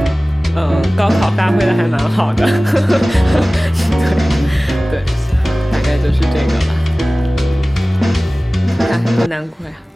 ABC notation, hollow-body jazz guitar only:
X:1
M:4/4
L:1/8
Q:"Swing" 1/4=156
K:C#dor
V:1 name="Hollow-body jazz guitar"
z3 [=D,F,CE] z [D,F,CE] z [G,=D^E] | [G,=D^E] z3 [G,DE] z3 | [D,CFA] z3 [D,CFA]3 z | [F,^B,D] z3 [F,B,D]3 z |
[E,B,D] z3 [E,B,D]3 z | z4 z [F,A,E=G] z [D,A,C] |]